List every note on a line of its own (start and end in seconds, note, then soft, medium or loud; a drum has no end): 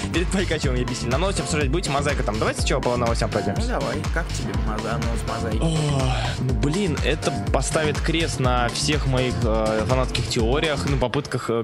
0.00 0.10 G2 medium
0.00 0.61 D3 medium
0.00 0.61 G3 medium
0.00 0.61 A#3 medium
0.00 0.61 F4 medium
0.00 cross-stick medium
0.15 kick loud
0.15 clap loud
0.15 closed hi-hat loud
0.27 closed hi-hat soft
0.27 tambourine soft
0.27 low conga medium
0.39 0.47 G1 medium
0.39 open hi-hat loud
0.39 tambourine medium
0.52 closed hi-hat soft
0.52 tambourine soft
0.52 low conga medium
0.63 0.72 F2 loud
0.63 1.34 D3 medium
0.63 1.34 A3 medium
0.63 1.34 C4 medium
0.63 1.35 F4 medium
0.63 kick loud
0.63 closed hi-hat medium
0.76 0.84 A2 medium
0.76 closed hi-hat soft
0.76 tambourine soft
0.76 high conga loud
0.88 cross-stick medium
0.88 open hi-hat loud
0.88 tambourine medium
1.01 1.08 D2 medium
1.01 closed hi-hat soft
1.12 kick loud
1.12 clap loud
1.12 closed hi-hat medium
1.25 1.36 F1 medium
1.25 closed hi-hat soft
1.36 1.83 D3 medium
1.36 1.83 A3 medium
1.36 1.83 C4 medium
1.36 1.83 F4 medium
1.36 muted fingered electric bass stroke soft
1.36 open hi-hat loud
1.50 1.57 F2 medium
1.50 closed hi-hat soft
1.61 1.69 A2 medium
1.61 kick loud
1.61 closed hi-hat medium
1.74 closed hi-hat soft
1.74 tambourine soft
1.74 high conga medium
1.85 2.56 D3 medium
1.85 2.56 A3 medium
1.85 2.56 C4 medium
1.85 2.56 F4 medium
1.85 open hi-hat loud
1.85 tambourine medium
1.85 high conga medium
1.85 low conga medium
1.98 2.05 F2 medium
1.98 cross-stick medium
2.10 kick loud
2.10 clap loud
2.10 closed hi-hat loud
2.22 closed hi-hat soft
2.22 tambourine soft
2.22 low conga medium
2.34 2.42 F1 medium
2.34 open hi-hat loud
2.34 tambourine medium
2.47 closed hi-hat soft
2.47 tambourine soft
2.47 low conga medium
2.58 2.67 G2 medium
2.58 3.29 D3 medium
2.58 3.29 G3 medium
2.58 3.29 A#3 medium
2.58 3.30 F4 medium
2.58 kick loud
2.58 closed hi-hat medium
2.71 2.79 C3 medium
2.71 closed hi-hat soft
2.71 tambourine soft
2.71 high conga medium
2.83 cross-stick medium
2.83 open hi-hat loud
2.83 tambourine medium
2.96 3.03 F2 medium
2.96 closed hi-hat soft
2.96 tambourine soft
3.07 kick loud
3.07 clap loud
3.07 closed hi-hat medium
3.20 3.32 G1 medium
3.20 closed hi-hat soft
3.32 3.78 D3 medium
3.32 3.78 G3 medium
3.32 3.78 A#3 medium
3.32 3.78 F4 loud
3.32 muted fingered electric bass stroke soft
3.32 open hi-hat loud
3.45 3.52 G2 medium
3.45 closed hi-hat soft
3.56 3.64 A#2 medium
3.56 kick loud
3.56 closed hi-hat medium
3.69 closed hi-hat soft
3.69 tambourine soft
3.80 4.51 D3 medium
3.80 4.51 G3 medium
3.80 4.52 A#3 medium
3.80 4.52 F4 medium
3.80 open hi-hat loud
3.80 tambourine medium
3.80 high conga medium
3.80 low conga medium
3.93 4.01 G2 medium
3.93 cross-stick medium
3.93 closed hi-hat soft
3.93 tambourine soft
4.05 kick loud
4.05 clap loud
4.05 closed hi-hat medium
4.18 closed hi-hat soft
4.18 tambourine soft
4.18 low conga medium
4.29 4.38 G1 medium
4.29 open hi-hat loud
4.29 tambourine medium
4.42 closed hi-hat soft
4.42 tambourine soft
4.42 low conga medium
4.53 4.62 F2 loud
4.53 5.24 D3 medium
4.53 5.24 A3 medium
4.53 5.24 C4 medium
4.53 5.25 F4 loud
4.53 kick loud
4.53 closed hi-hat medium
4.67 4.74 A2 medium
4.67 closed hi-hat soft
4.67 tambourine soft
4.67 high conga medium
4.78 cross-stick medium
4.78 open hi-hat loud
4.78 tambourine medium
4.91 4.98 D2 medium
4.91 closed hi-hat soft
4.91 tambourine soft
5.03 kick loud
5.03 clap loud
5.03 closed hi-hat medium
5.15 5.26 F1 medium
5.15 closed hi-hat soft
5.15 tambourine soft
5.27 5.73 D3 medium
5.27 5.73 A3 medium
5.27 5.73 C4 medium
5.27 5.73 F4 loud
5.27 muted fingered electric bass stroke soft
5.27 open hi-hat loud
5.27 tambourine medium
5.40 5.47 F2 medium
5.40 closed hi-hat soft
5.40 tambourine soft
5.52 5.60 A2 loud
5.52 kick loud
5.52 closed hi-hat medium
5.64 closed hi-hat soft
5.64 tambourine soft
5.64 high conga medium
5.75 6.46 D3 medium
5.75 6.46 A3 medium
5.75 6.47 C4 medium
5.75 6.47 F4 medium
5.75 open hi-hat loud
5.75 tambourine medium
5.75 high conga loud
5.75 low conga medium
5.89 5.96 F2 medium
5.89 cross-stick medium
5.89 closed hi-hat soft
6.00 kick loud
6.00 clap loud
6.00 closed hi-hat medium
6.13 closed hi-hat soft
6.13 tambourine soft
6.13 low conga medium
6.25 6.33 F1 medium
6.25 cross-stick medium
6.25 open hi-hat loud
6.25 tambourine medium
6.37 closed hi-hat soft
6.37 tambourine soft
6.37 low conga medium
6.49 6.57 G2 loud
6.49 7.19 D3 medium
6.49 7.20 G3 medium
6.49 7.20 A#3 medium
6.49 7.20 F4 medium
6.49 kick loud
6.49 closed hi-hat medium
6.49 shaker soft
6.62 6.69 C3 medium
6.62 closed hi-hat soft
6.62 tambourine soft
6.62 high conga medium
6.73 cross-stick medium
6.73 open hi-hat loud
6.73 tambourine medium
6.73 shaker medium
6.86 6.94 F2 medium
6.86 closed hi-hat soft
6.86 tambourine soft
6.86 shaker soft
6.98 kick loud
6.98 clap loud
6.98 closed hi-hat medium
6.98 shaker soft
7.11 7.22 G1 medium
7.11 closed hi-hat soft
7.11 tambourine soft
7.11 shaker soft
7.22 7.68 D3 medium
7.22 7.68 G3 medium
7.22 7.68 A#3 medium
7.22 7.69 F4 loud
7.22 muted fingered electric bass stroke soft
7.22 open hi-hat loud
7.22 tambourine medium
7.22 shaker medium
7.35 7.42 G2 medium
7.35 closed hi-hat soft
7.35 tambourine soft
7.35 shaker soft
7.47 7.55 A#2 medium
7.47 kick loud
7.47 closed hi-hat medium
7.47 shaker soft
7.60 closed hi-hat soft
7.60 tambourine soft
7.70 8.41 D3 medium
7.70 8.41 G3 medium
7.70 8.42 A#3 medium
7.70 8.42 F4 medium
7.70 open hi-hat loud
7.70 tambourine medium
7.70 high conga medium
7.70 low conga medium
7.70 shaker medium
7.84 7.91 G2 medium
7.84 cross-stick medium
7.84 closed hi-hat soft
7.84 tambourine soft
7.84 shaker soft
7.96 kick loud
7.96 clap loud
7.96 closed hi-hat medium
7.96 shaker soft
8.08 closed hi-hat soft
8.08 tambourine soft
8.08 low conga medium
8.08 shaker soft
8.20 8.28 G1 medium
8.20 open hi-hat loud
8.20 tambourine medium
8.20 shaker medium
8.33 closed hi-hat soft
8.33 tambourine soft
8.33 low conga medium
8.33 shaker soft
8.43 8.52 F2 loud
8.43 9.14 D3 medium
8.43 9.14 A3 medium
8.43 9.15 C4 medium
8.43 9.15 F4 loud
8.43 kick loud
8.43 closed hi-hat medium
8.43 shaker soft
8.57 8.64 A2 medium
8.57 closed hi-hat soft
8.57 tambourine soft
8.57 high conga medium
8.69 cross-stick medium
8.69 open hi-hat loud
8.69 tambourine loud
8.69 shaker medium
8.82 8.89 D2 medium
8.82 closed hi-hat soft
8.82 tambourine soft
8.82 shaker soft
8.93 kick loud
8.93 clap loud
8.93 closed hi-hat medium
8.93 shaker soft
9.06 9.17 F1 medium
9.06 closed hi-hat soft
9.06 tambourine soft
9.06 shaker soft
9.17 9.63 D3 medium
9.17 9.63 A3 medium
9.17 9.64 C4 medium
9.17 9.64 F4 medium
9.17 muted fingered electric bass stroke soft
9.17 open hi-hat loud
9.17 tambourine medium
9.17 shaker medium
9.30 9.37 F2 medium
9.30 closed hi-hat soft
9.30 tambourine soft
9.30 shaker soft
9.41 9.50 A2 medium
9.41 kick loud
9.41 closed hi-hat medium
9.41 tambourine medium
9.41 shaker soft
9.54 closed hi-hat soft
9.54 tambourine soft
9.54 high conga medium
9.65 10.36 D3 medium
9.65 10.36 A3 medium
9.65 10.37 C4 medium
9.65 10.37 F4 medium
9.65 open hi-hat loud
9.65 tambourine medium
9.65 high conga medium
9.65 low conga medium
9.65 shaker medium
9.79 9.86 F2 medium
9.79 cross-stick medium
9.79 shaker soft
9.90 kick loud
9.90 clap loud
9.90 closed hi-hat medium
9.90 shaker soft
10.03 closed hi-hat soft
10.03 tambourine soft
10.03 low conga medium
10.03 shaker soft
10.15 10.23 F1 medium
10.15 open hi-hat loud
10.15 tambourine loud
10.15 shaker medium
10.28 closed hi-hat soft
10.28 tambourine soft
10.28 low conga medium
10.28 shaker soft
10.39 10.47 G2 loud
10.39 11.02 D3 medium
10.39 11.02 G3 medium
10.39 11.02 A#3 medium
10.39 11.02 F4 medium
10.39 kick loud
10.39 closed hi-hat medium
10.39 shaker soft
10.52 10.59 C3 medium
10.52 closed hi-hat soft
10.52 tambourine soft
10.52 high conga medium
10.64 cross-stick medium
10.64 open hi-hat loud
10.64 tambourine medium
10.64 shaker medium
10.77 10.84 F2 medium
10.77 closed hi-hat soft
10.77 tambourine soft
10.77 shaker soft
10.88 kick loud
10.88 clap loud
10.88 closed hi-hat medium
10.88 shaker soft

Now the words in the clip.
Перед Пайкачевым я бессилен. А новости обсуждать будете? Мозаика там. Давайте сначала по новостям Ну пройдемся. давай, как тебе маза, анонс мозаики? О, ну блин, это поставит крест на всех моих э, фанатских теориях, ну попытках э,